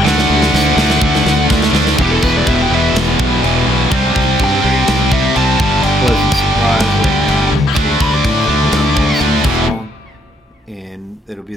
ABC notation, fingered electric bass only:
X:1
M:4/4
L:1/8
Q:1/4=125
K:Em
V:1 name="Fingered electric bass" clef=bass
D,, D,, D,, D,, D,, D,, D,, D,, | E,,, E,,, E,,, E,,, E,,, B,,, E,,, B,,, | C,, C,, G,, C,, C,,2 C,, G,,, | G,,, G,,, G,,, G,,, G,,, D,, G,,, ^C,, |
D,, D,, A,, D,, D,,2 D,, E,,, | z8 |]